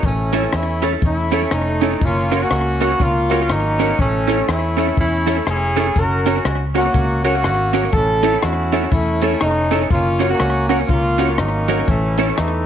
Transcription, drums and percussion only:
0.03 kick, closed hi-hat
0.33 closed hi-hat
0.53 cross-stick, closed hi-hat
0.82 closed hi-hat
1.02 kick, closed hi-hat
1.32 closed hi-hat
1.51 cross-stick, closed hi-hat
1.81 closed hi-hat
2.01 kick, closed hi-hat
2.32 closed hi-hat
2.51 cross-stick, closed hi-hat
2.81 closed hi-hat
3.00 kick, closed hi-hat
3.30 closed hi-hat
3.50 cross-stick, closed hi-hat
3.80 closed hi-hat
3.99 kick, closed hi-hat
4.29 closed hi-hat
4.49 cross-stick, closed hi-hat
4.78 closed hi-hat
4.97 kick, closed hi-hat
5.27 closed hi-hat
5.47 cross-stick, closed hi-hat
5.77 closed hi-hat
5.96 kick, closed hi-hat
6.26 closed hi-hat
6.45 cross-stick, closed hi-hat
6.75 closed hi-hat
6.94 kick, closed hi-hat
7.24 closed hi-hat
7.44 cross-stick, closed hi-hat
7.73 closed hi-hat
7.92 kick, closed hi-hat
8.23 closed hi-hat
8.43 cross-stick, closed hi-hat
8.72 closed hi-hat
8.92 kick, closed hi-hat
9.21 closed hi-hat
9.41 cross-stick, closed hi-hat
9.71 closed hi-hat
9.90 kick, closed hi-hat
10.20 closed hi-hat
10.40 cross-stick, closed hi-hat
10.70 closed hi-hat
10.89 kick, closed hi-hat
11.19 closed hi-hat
11.38 cross-stick, closed hi-hat
11.68 closed hi-hat
11.88 kick, closed hi-hat
12.18 closed hi-hat
12.38 cross-stick, closed hi-hat

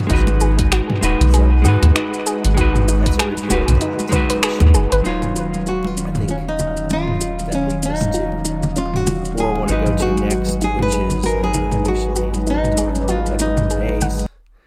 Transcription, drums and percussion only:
0.10 kick, closed hi-hat, shaker
0.27 muted conga, shaker
0.41 shaker
0.58 kick, closed hi-hat, high conga, shaker
0.72 finger snap, closed hi-hat, muted conga, shaker
0.90 mid tom, high conga
1.03 shaker
1.21 closed hi-hat, low conga, shaker
1.34 closed hi-hat, muted conga, shaker
1.64 low conga, shaker
1.83 finger snap, closed hi-hat, mid tom, muted conga, shaker
1.96 finger snap, closed hi-hat, shaker
2.14 shaker
2.27 shaker
2.44 closed hi-hat, muted conga, shaker
2.58 kick, closed hi-hat, shaker
2.76 mid tom, shaker
2.88 muted conga, shaker
3.06 kick, closed hi-hat, high conga, shaker
3.19 finger snap, closed hi-hat, shaker
3.37 high conga, shaker
3.50 kick, muted conga, shaker
3.68 closed hi-hat, mid tom, low conga, shaker
3.81 closed hi-hat, shaker
3.99 muted conga, shaker
4.12 kick, high conga, low conga, shaker
4.30 closed hi-hat, shaker
4.43 finger snap, closed hi-hat, shaker
4.60 mid tom, muted conga, shaker
4.74 shaker
4.92 closed hi-hat, shaker
5.05 shaker
5.22 mid tom, muted conga, shaker
5.36 shaker
5.53 high conga, shaker
5.67 shaker
5.84 muted conga, high conga
5.97 shaker
6.15 mid tom, low conga, shaker
6.28 muted conga, shaker
6.59 low conga, shaker
6.77 shaker
6.90 muted conga, shaker
7.08 mid tom
7.21 shaker
7.39 muted conga, shaker
7.52 shaker
7.70 shaker
7.83 shaker
8.01 mid tom, muted conga, high conga, shaker
8.14 shaker
8.32 high conga
8.45 muted conga, shaker
8.63 low conga, shaker
8.76 shaker
8.94 mid tom
9.07 muted conga, low conga, shaker
9.25 shaker
9.38 shaker
9.55 muted conga
9.68 shaker
9.86 mid tom, shaker
10.00 shaker
10.17 muted conga, shaker
10.31 shaker
10.48 high conga, shaker
10.61 muted conga, shaker
10.79 mid tom, high conga
10.92 shaker
11.10 low conga, shaker
11.23 muted conga, shaker
11.54 low conga, shaker
11.71 mid tom, muted conga, shaker
11.85 shaker
12.16 shaker
12.34 muted conga, shaker
12.47 shaker
12.64 mid tom, shaker
12.77 muted conga, shaker
12.95 high conga, shaker
13.08 shaker
13.26 high conga, shaker
13.39 muted conga, shaker
13.57 mid tom, low conga, shaker
13.70 shaker
13.89 muted conga
14.01 high conga, low conga, shaker
14.19 shaker

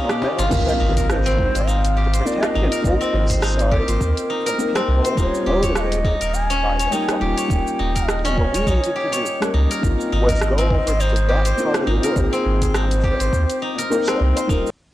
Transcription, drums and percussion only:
0.09 cross-stick, cabasa
0.22 cajon slap
0.39 cajon slap, cabasa
0.51 kick, crash, cabasa
0.68 cabasa
0.97 kick, closed hi-hat, cabasa
1.10 cross-stick, cabasa
1.26 closed hi-hat, cabasa
1.39 kick
1.55 closed hi-hat, cabasa
1.69 cabasa
1.85 closed hi-hat, cabasa
2.14 closed hi-hat, cabasa
2.27 cabasa
2.43 cross-stick, closed hi-hat, cabasa
2.72 closed hi-hat, cabasa
2.84 kick, cabasa
3.02 cabasa
3.30 kick, closed hi-hat, cabasa
3.42 cross-stick, cabasa
3.59 closed hi-hat, cabasa
3.72 kick
3.88 closed hi-hat, cabasa
4.01 kick, cabasa
4.17 closed hi-hat, cabasa
4.47 closed hi-hat, cabasa
4.59 cabasa
4.76 cross-stick, closed hi-hat, cabasa
5.05 closed hi-hat, cabasa
5.17 kick, cabasa
5.35 cabasa
5.63 kick, closed hi-hat, cabasa
5.75 cross-stick, cabasa
5.92 closed hi-hat, cabasa
6.05 kick
6.21 closed hi-hat, cabasa
6.34 cabasa
6.50 closed hi-hat, cabasa
6.79 closed hi-hat, cabasa
6.92 cabasa
7.09 cross-stick, closed hi-hat, cabasa
7.38 closed hi-hat, cabasa
7.50 kick, cabasa
7.67 cabasa
7.96 kick, closed hi-hat, cabasa
8.09 cross-stick, cabasa
8.25 closed hi-hat, cabasa
8.38 kick
8.54 closed hi-hat, cabasa
8.67 kick, cabasa
8.84 closed hi-hat, cabasa
9.13 closed hi-hat, cabasa
9.26 cabasa
9.42 cross-stick, closed hi-hat, cabasa
9.71 closed hi-hat, cabasa
9.83 kick, cabasa
10.01 cabasa
10.29 kick, closed hi-hat, cabasa
10.41 cross-stick, cabasa
10.58 closed hi-hat, cabasa
10.71 kick
10.87 closed hi-hat, cabasa
11.00 cabasa
11.16 closed hi-hat, cabasa
11.45 closed hi-hat, cabasa
11.58 cabasa
11.74 cross-stick, closed hi-hat, cabasa
12.03 closed hi-hat, cabasa
12.16 kick, cabasa
12.33 cabasa
12.62 kick, closed hi-hat, cabasa
12.74 cross-stick, cabasa
12.91 closed hi-hat, cabasa
13.04 kick
13.20 closed hi-hat, cabasa
13.33 kick, cabasa
13.50 closed hi-hat, cabasa
13.79 closed hi-hat, cabasa
13.92 cabasa
14.08 cross-stick, closed hi-hat, cabasa
14.37 closed hi-hat, cabasa
14.49 kick, cabasa
14.67 cabasa

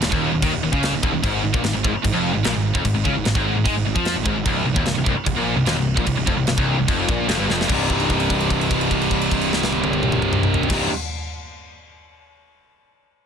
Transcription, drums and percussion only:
0.02 snare, crash
0.12 kick
0.42 kick, crash
0.73 kick
0.83 snare, crash
1.03 kick
1.24 kick, crash
1.54 kick
1.64 snare, crash
1.84 kick
2.04 kick, crash
2.44 snare, crash
2.75 kick
2.85 kick, crash
3.05 kick
3.25 snare, crash
3.35 kick
3.66 kick, crash
3.96 kick
4.05 snare, crash
4.26 kick
4.45 kick, crash
4.76 kick
4.86 snare, crash
5.06 kick
5.26 kick, crash
5.66 snare, crash
5.97 kick
6.06 kick, crash
6.27 kick
6.47 snare, crash
6.58 kick
6.88 kick, crash
7.09 kick
7.29 snare, crash
7.50 snare
7.61 snare
7.69 kick, crash
7.90 kick, crash
8.00 crash
8.10 kick, crash
8.20 crash
8.30 kick, crash
8.40 crash
8.50 kick, crash
8.61 crash
8.71 kick, crash
8.81 crash
8.91 kick, crash
9.01 crash
9.11 kick, crash
9.21 crash
9.31 kick, crash
9.41 crash
9.53 snare
9.63 snare
9.72 high tom
9.84 high tom
9.93 high tom
10.03 mid tom
10.12 mid tom
10.22 mid tom
10.33 mid tom
10.43 mid tom
10.54 floor tom
10.63 floor tom
10.70 kick, snare, crash

